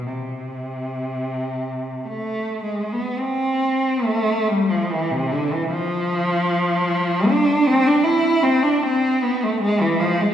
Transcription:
0.07 C3
2.07 A3
2.64 G#3
2.93 B3
3.18 C4
4.04 A3
4.48 G3
4.70 F3
4.90 E3
5.11 C3
5.32 D3
5.53 E3
5.71 F3
7.29 D4
7.67 C4
7.87 D4
8.03 E4
8.43 C4
8.63 D4
8.82 C4
9.22 B3
9.43 A3
9.61 G#3
9.81 E3
10.00 F3
10.21 G#3

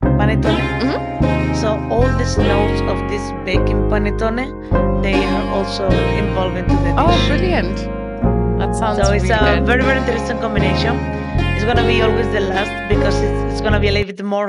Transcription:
0.02 C#2 C3 C#3 D#4 F4 C5
0.44 G#3 C4 F4
1.20 D#2 C3 G#3 C4 D#4 F4 C5
1.99 F1 C4
2.36 F#1 G#3 A#3 C#4 D#4 F#4 G#4
2.46 A#4
3.38 C4
3.53 G#1 G#3 D#4 F#4 C5
4.32 F1
4.71 G1 G2 F3 C#4 F4 C5
4.78 G3
5.13 A#3 C#4 F4
5.88 A#1 C#3 G3 A#3 C4 D#4 F4 A4
5.97 A#4
6.67 G1 C#4
7.05 G#1 G#2 F#3 A#3 C4 F4 A#4
7.15 C5
8.22 A#1 F#3 A#3 F4
8.26 G#4
8.63 G#5
8.83 F#5
9.01 C2 F5
9.40 C#2 C#3 G#3 C4 F4 C5
9.81 F3 G#3 C4
10.56 D#2 C#3 G#3 C4 D#4 F4 C5
11.35 F1 F4
11.73 F#1 G#3 A#3 C#4 F#4 A4 F5
11.83 A#4
12.54 F4
12.91 G#1 F3 G#3 C#4 F4 G#4 C5
12.95 A#3
13.01 C#5
13.69 F1

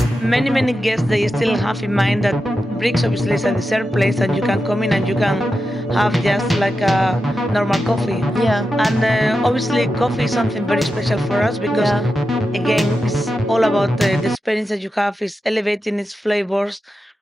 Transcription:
0.11 B2 A3 B3 D4
0.24 B2 E4
0.35 D3
0.46 B3 A4
0.60 A2
0.87 D5
0.98 B2, snare
1.09 B2
1.22 B2
1.34 D3
1.47 B3
1.58 A2
1.96 B2
2.07 B2
2.21 B2
2.32 D3
2.45 B3
2.57 A2
2.94 B2, snare
3.06 B2
3.19 B2
3.30 D3
3.44 B3
3.55 A2
3.93 B2
4.04 B2
4.17 B2
4.29 D3
4.42 B3
4.53 A2
4.91 B2, snare
5.03 B2
5.16 B2
5.27 D3
5.40 B3
5.52 A2
5.90 B2
6.01 B2
6.14 B2, snare
6.26 D3
6.39 B3
6.50 A2, snare
6.88 B2, snare
6.99 B2
7.13 B2
7.24 D3
7.37 B3
7.49 A2
7.73 C#5, snare
7.86 B2
7.98 B2 F#4
8.11 B2
8.22 D3
8.35 B3
8.47 A2
8.71 D4
8.85 B2, snare
8.96 B2
9.09 B2
9.21 D3
9.34 B3
9.45 A2
9.70 D4
9.83 B2
9.94 B2
10.08 B2
10.19 D3
10.32 B3
10.44 A2
10.68 D4
10.81 B2, snare
10.93 B2
11.06 B2
11.17 D3
11.31 B3
11.42 A2
11.67 D4
11.80 B2
11.91 B2
12.04 B2
12.16 D3
12.29 B3
12.40 A2
12.65 D4
12.78 B2, snare
12.90 B2
13.03 B2
13.14 D3
13.27 B3
13.39 A2
13.63 D4
13.76 B2
13.88 B2
14.01 B2, snare
14.12 D3
14.25 B3

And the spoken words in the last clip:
many many guests they still have in mind that Brix obviously is a dessert place and you can come in and you can have just like a normal coffee. Yeah. And uh, obviously, coffee is something very special for us because, yeah. again, it's all about uh, the experience that you have, is elevating its flavors.